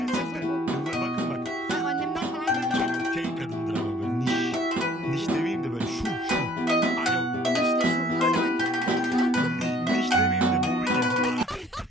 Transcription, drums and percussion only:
0.13 riq
0.42 riq
0.68 riq
1.18 riq
1.69 riq
1.98 riq
2.22 riq
2.74 riq
3.24 riq
3.52 riq
3.75 riq
4.27 riq
4.76 riq
5.28 riq
5.80 riq
6.31 riq
6.57 riq
6.83 riq
7.84 riq
8.11 riq
8.36 riq
8.88 riq
9.37 riq
9.65 riq
9.89 riq
10.41 riq
10.90 riq

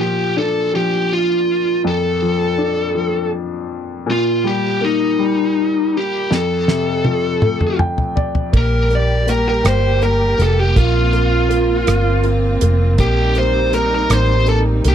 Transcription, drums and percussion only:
6.32 snare
6.68 snare
7.05 high tom
7.42 mid tom
7.61 mid tom
7.79 mid tom
7.98 floor tom
8.17 floor tom
8.35 floor tom
8.53 kick, crash
8.90 closed hi-hat
9.28 closed hi-hat
9.65 cross-stick, closed hi-hat
10.02 closed hi-hat
10.40 closed hi-hat
10.76 kick, closed hi-hat
11.13 closed hi-hat
11.51 closed hi-hat
11.87 cross-stick, closed hi-hat
12.24 closed hi-hat
12.61 closed hi-hat
12.98 kick, closed hi-hat
13.35 closed hi-hat
13.73 closed hi-hat
14.10 cross-stick, closed hi-hat
14.46 closed hi-hat
14.84 closed hi-hat

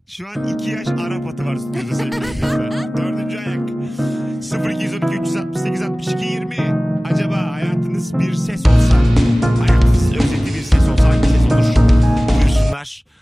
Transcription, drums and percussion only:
8.65 kick, crash
8.78 closed hi-hat
8.91 kick, closed hi-hat
9.05 closed hi-hat
9.16 snare, closed hi-hat
9.42 closed hi-hat
9.56 closed hi-hat
9.68 kick, closed hi-hat
9.82 kick
9.94 closed hi-hat
10.07 closed hi-hat
10.20 snare, closed hi-hat
10.34 snare
10.46 open hi-hat
10.72 kick, closed hi-hat
10.86 closed hi-hat
10.98 kick, snare, closed hi-hat
11.11 snare, closed hi-hat
11.23 snare, closed hi-hat
11.50 closed hi-hat
11.64 closed hi-hat
11.76 kick, closed hi-hat
11.88 kick, snare, closed hi-hat
12.02 closed hi-hat
12.16 snare
12.28 snare, closed hi-hat
12.42 kick, closed hi-hat
12.54 open hi-hat
12.67 closed hi-hat

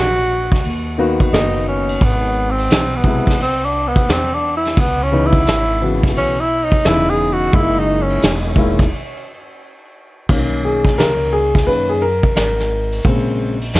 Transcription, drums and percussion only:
0.52 kick, snare, ride
0.63 ride
1.20 kick, ride
1.33 snare, hi-hat pedal, ride
1.89 ride
2.01 kick, ride
2.58 ride
2.70 snare, hi-hat pedal, ride
3.04 kick
3.27 kick, snare, ride
3.40 ride
3.96 kick, ride
4.09 snare, hi-hat pedal, ride
4.65 snare, ride
4.77 kick, ride
5.33 kick, ride
5.47 snare, hi-hat pedal, ride
6.03 kick, snare, ride
6.16 ride
6.72 kick, ride
6.84 snare, hi-hat pedal, ride
7.41 ride
7.53 kick, ride
8.10 ride
8.22 snare, hi-hat pedal, ride
8.56 kick
8.79 kick, snare, ride
10.29 kick, crash
10.85 kick, snare, ride
10.98 snare, hi-hat pedal, ride
11.54 kick, snare, ride
11.67 ride
12.23 kick, ride
12.36 snare, hi-hat pedal, ride
12.60 snare
12.92 ride
13.05 kick, ride
13.61 ride
13.73 snare, hi-hat pedal, ride

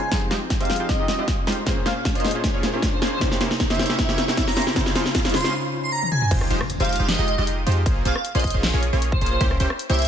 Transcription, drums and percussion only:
0.12 kick, snare, closed hi-hat
0.31 snare, closed hi-hat
0.50 kick, snare, closed hi-hat
0.61 closed hi-hat
0.65 closed hi-hat
0.70 snare, closed hi-hat
0.73 closed hi-hat
0.76 closed hi-hat
0.89 kick, snare, closed hi-hat
1.08 snare, closed hi-hat
1.28 kick, snare, closed hi-hat
1.47 snare, closed hi-hat
1.52 closed hi-hat
1.67 kick, snare, closed hi-hat
1.86 snare, closed hi-hat
2.05 kick, snare, closed hi-hat
2.15 closed hi-hat
2.20 closed hi-hat
2.25 snare, closed hi-hat
2.28 closed hi-hat
2.31 closed hi-hat
2.44 kick, snare, closed hi-hat
2.63 snare, closed hi-hat
2.82 kick, snare, closed hi-hat
3.02 snare, closed hi-hat
3.07 closed hi-hat
3.21 kick, snare, closed hi-hat
3.32 snare
3.41 snare, closed hi-hat
3.51 snare
3.60 kick, snare, closed hi-hat
3.70 snare, closed hi-hat
3.75 closed hi-hat
3.79 snare, closed hi-hat
3.83 closed hi-hat
3.86 snare, closed hi-hat
3.99 kick, snare, closed hi-hat
4.09 snare
4.18 snare, closed hi-hat
4.28 snare
4.37 kick, snare, closed hi-hat
4.48 snare
4.57 snare, closed hi-hat
4.62 closed hi-hat
4.67 snare
4.76 kick, snare, closed hi-hat
4.86 snare
4.95 snare, closed hi-hat
5.06 snare
5.15 kick, snare, closed hi-hat
5.25 snare, closed hi-hat
5.30 closed hi-hat
5.34 snare, closed hi-hat
5.38 closed hi-hat
5.41 snare, closed hi-hat
6.03 high tom
6.12 mid tom
6.22 mid tom
6.31 kick, closed hi-hat, crash
6.41 cross-stick
6.51 closed hi-hat
6.61 cross-stick
6.70 closed hi-hat
6.80 closed hi-hat
6.85 closed hi-hat
6.89 closed hi-hat
6.93 closed hi-hat
6.96 closed hi-hat
7.09 snare, closed hi-hat
7.28 closed hi-hat
7.47 closed hi-hat
7.67 closed hi-hat
7.72 closed hi-hat
7.86 kick, closed hi-hat
8.05 closed hi-hat
8.16 cross-stick
8.25 closed hi-hat
8.35 closed hi-hat
8.39 closed hi-hat
8.44 kick, closed hi-hat
8.47 closed hi-hat
8.50 closed hi-hat
8.63 snare, closed hi-hat
8.83 closed hi-hat
9.02 closed hi-hat
9.12 kick
9.21 closed hi-hat
9.26 closed hi-hat
9.41 kick, closed hi-hat
9.51 cross-stick
9.60 closed hi-hat
9.70 cross-stick
9.79 closed hi-hat
9.90 closed hi-hat
9.94 closed hi-hat
9.99 closed hi-hat
10.02 closed hi-hat

